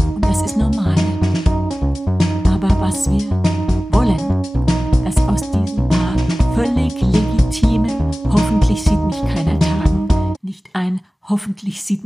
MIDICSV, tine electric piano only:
0, 0, Header, 1, 2, 480
1, 0, Start_track
1, 0, Tempo, 493827
1, 222, Time_signature, 5, 3, 24, 8
1, 10081, End_track
2, 0, Start_track
2, 0, Title_t, "Tine electric piano"
2, 0, Program_c, 0, 4
2, 0, Note_on_c, 0, 63, 72
2, 156, Note_off_c, 0, 63, 0
2, 223, Note_on_c, 0, 63, 86
2, 431, Note_off_c, 0, 63, 0
2, 460, Note_on_c, 0, 61, 66
2, 878, Note_off_c, 0, 61, 0
2, 940, Note_on_c, 0, 63, 69
2, 1357, Note_off_c, 0, 63, 0
2, 1421, Note_on_c, 0, 63, 78
2, 1629, Note_off_c, 0, 63, 0
2, 1659, Note_on_c, 0, 61, 67
2, 2076, Note_off_c, 0, 61, 0
2, 2138, Note_on_c, 0, 63, 71
2, 2556, Note_off_c, 0, 63, 0
2, 2624, Note_on_c, 0, 63, 81
2, 2830, Note_off_c, 0, 63, 0
2, 2856, Note_on_c, 0, 61, 62
2, 3274, Note_off_c, 0, 61, 0
2, 3345, Note_on_c, 0, 63, 74
2, 3759, Note_off_c, 0, 63, 0
2, 3821, Note_on_c, 0, 63, 82
2, 4029, Note_off_c, 0, 63, 0
2, 4063, Note_on_c, 0, 61, 70
2, 4478, Note_off_c, 0, 61, 0
2, 4546, Note_on_c, 0, 63, 73
2, 4960, Note_off_c, 0, 63, 0
2, 5019, Note_on_c, 0, 63, 76
2, 5227, Note_off_c, 0, 63, 0
2, 5266, Note_on_c, 0, 61, 66
2, 5679, Note_off_c, 0, 61, 0
2, 5738, Note_on_c, 0, 63, 71
2, 6155, Note_off_c, 0, 63, 0
2, 6214, Note_on_c, 0, 63, 75
2, 6424, Note_off_c, 0, 63, 0
2, 6457, Note_on_c, 0, 61, 68
2, 6874, Note_off_c, 0, 61, 0
2, 6943, Note_on_c, 0, 63, 69
2, 7358, Note_off_c, 0, 63, 0
2, 7429, Note_on_c, 0, 63, 75
2, 7633, Note_off_c, 0, 63, 0
2, 7662, Note_on_c, 0, 61, 70
2, 8078, Note_off_c, 0, 61, 0
2, 8141, Note_on_c, 0, 63, 81
2, 8558, Note_off_c, 0, 63, 0
2, 8627, Note_on_c, 0, 63, 80
2, 8832, Note_off_c, 0, 63, 0
2, 8862, Note_on_c, 0, 61, 76
2, 9278, Note_off_c, 0, 61, 0
2, 9341, Note_on_c, 0, 63, 77
2, 9758, Note_off_c, 0, 63, 0
2, 9813, Note_on_c, 0, 63, 77
2, 10024, Note_off_c, 0, 63, 0
2, 10081, End_track
0, 0, End_of_file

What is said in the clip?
und das ist normal. Aber was wir wollen, dass aus diesen paar völlig legitimen, hoffentlich sieht mich keiner Tagen, nicht ein hoffentlich sieht